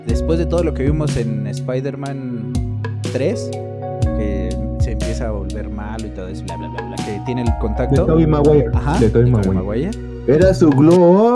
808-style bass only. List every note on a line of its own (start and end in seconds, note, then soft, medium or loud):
0.09 0.84 C#2 loud
0.87 2.51 C#3 medium
2.55 3.99 G#2 loud
4.03 4.77 B1 loud
4.80 6.30 B1 loud
6.28 7.43 C#2 loud
7.47 7.94 B1 loud
7.96 8.71 B1 loud
8.74 10.38 B1 loud
10.42 10.96 B2 loud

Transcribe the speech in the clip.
después de todo lo que vimos en Spider-Man 3, que se empieza a volver malo y todo eso, bla, bla, bla, bla, que tiene el De contacto? Tobey Maguire. Ajá, de Tobey de Maguire. Maguire. Era su glow